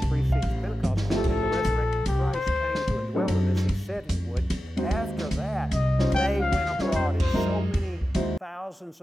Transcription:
Already playing: A5
0.02 C2, kick, ride
0.30 F5, kick
0.42 A1, kick, ride
0.83 G1, hi-hat pedal, high tom
0.97 snare
1.10 F3 A3 E4 G4, snare
1.16 A4
1.24 A1, kick, crash
1.29 A4
1.51 snare
1.65 A#1, kick, hi-hat pedal, ride
1.92 ride
2.06 C2 G4, kick, hi-hat pedal, ride
2.33 C5, muted upright bass stroke, ride
2.47 D2, kick, ride
2.75 snare
2.87 A2, kick, ride
3.15 F#3 C4 D4 D#4 A4
3.28 F#2, kick, hi-hat pedal, ride
3.56 snare
3.69 G2, kick, ride
3.96 muted upright bass stroke
4.09 F2, kick, hi-hat pedal, ride
4.37 kick, ride
4.50 E2, kick, hi-hat pedal, ride
4.77 G#3 C4 D#4 F#4 C5, ride
4.91 D#2, kick, ride
5.18 snare
5.31 D2, kick, hi-hat pedal, ride
5.71 C2 D#5, kick, hi-hat pedal, ride
5.98 G3 C#4 D#4 F4 C5, snare
6.12 C#2 G5, kick, ride
6.40 F5
6.52 D#2, kick, hi-hat pedal, ride
6.66 snare
6.79 G3 C#4 D#4 F4 C5 C#5, muted upright bass stroke, snare
6.92 F2 C5, kick, hi-hat pedal, ride
7.20 C5, kick, crash
7.34 F#2 G#3 D#4 E4 F#4 A#4
7.74 E2, kick, ride
8.01 kick
8.15 D#2 G#3 D#4 E4 F#4 C5, kick, hi-hat pedal, ride

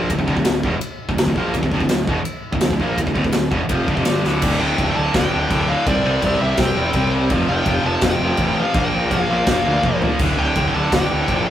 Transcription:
Already playing: A#3
0.10 D1 D2 A2, kick, ride bell
0.19 D1 D2 A2, kick
0.27 D1 D2 A2, kick
0.37 D1 D2 A2, kick
0.45 D1 D2 A2, snare, ride bell
0.63 E1 E2 B2, kick
0.81 ride bell
1.09 D1 D2 A2, kick
1.18 D1 D2 A2, snare, ride bell
1.27 D1 D2 A2, kick
1.36 A#1 A#2 F3 A#3, kick
1.54 D1 D2 A2, kick, ride bell
1.62 D1 D2 A2, kick
1.71 D1 D2 A2, kick
1.80 D1 D2 A2, kick
1.89 D1 D2 A2, snare, ride bell
2.07 E1 E2 B2, kick
2.25 ride bell
2.52 D1 D2 A2, kick
2.61 D1 D2 A2, snare, ride bell
2.71 D1 D2 A2, kick
2.80 A#1 A#2 F3 A#3, kick
2.98 D1 D2 A2, kick, ride bell
3.07 D1 D2 A2, kick
3.15 D1 D2 A2, kick
3.24 D1 D2 A2, kick
3.32 D1 D2 A2, snare, ride bell
3.51 E1 E2 B2, kick
3.69 F1 F2 C3 F3, kick, ride bell
3.88 D1 D2 A2, kick
3.97 F1 F2 C3, kick
4.05 G1 G2 D3 G3, snare, ride bell
4.24 D1 D2 A2 D3, snare
4.42 D1 D2 A2 D3, kick, crash
4.60 D1 D2 A2 D3 G5
4.78 D1 D2 A2 D3, kick, crash
4.96 D1 D2 A2 D3 A5
5.14 D1 D2 A2 D3 G5, kick, snare, crash
5.32 D1 D2 A2 D3
5.50 D1 D2 A2 D3, kick, crash
5.68 D2 A2 D3 F5
5.87 C2 C3 G3 C4 D5, kick, crash
6.05 C2 C3 G3 C4
6.22 C2 C3 G3 C4, kick, crash
6.41 C2 C3 G3 C4 E5
6.57 C2 C3 G3 G5, kick, snare, crash
6.62 C4
6.77 E1 C3 G3 C4
6.93 C2 C3 G3 C4, kick, crash
7.15 C3 G3 C4
7.30 F1 F2 C3 F3, kick, crash
7.49 F1 F2 C3 F3 G5
7.66 F1 F2 C3 F3, kick, crash
7.84 F1 F2 C3 F3 A5
8.01 F1 F2 G5, kick, snare, crash
8.05 C3 F3
8.21 F1 F2 C3 F3
8.37 A1 F2, kick, crash
8.41 C3 F3
8.57 F2 C3 F3
8.62 F5
8.74 A#1 A#2 F3 A#3, kick, crash
8.79 G5
8.93 A#1 A#2 F3 A#3
9.10 A#1 A#2 F3 A#3, kick, crash
9.22 F5
9.30 A#1 A#2 F3 A#3
9.34 F5
9.47 A#1 A#2 F3 A#3 F5, kick, snare, crash
9.66 D2 A#2 F3 A#3
9.83 A#1 A#2 F3 A#3, kick, high tom
10.02 A#2 F3 A#3, floor tom
10.19 D1 D2 A2 D3, kick, splash, crash
10.38 D1 D2 A2 D3 G5
10.56 D1 D2 A2 D3, kick, crash
10.75 D1 D2 A2 D3 A5
10.92 D1 D2 A2 D3 G5, kick, snare, crash
11.10 D1 D2 A2 D3
11.28 A#1 D2 A2 D3, kick, crash
11.45 D2 A2 D3

